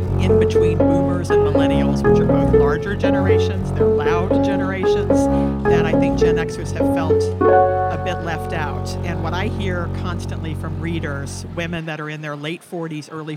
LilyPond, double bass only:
\new Staff \with { instrumentName = "Double bass" } { \clef bass \time 7/4 \key fis \minor \tempo 4 = 110 fis,,4 fis,,8 r16 fis,,8. fis,,8. cis,8 r16 e,,8 r16 b,,8. fis,,8. fis,8 r16 | fis,,4 fis,,8 r16 fis,,8. fis,,8. cis,8 r16 e,,8 r16 b,,8. fis,,8. fis,8 r16 | fis,,1.~ fis,,4 | }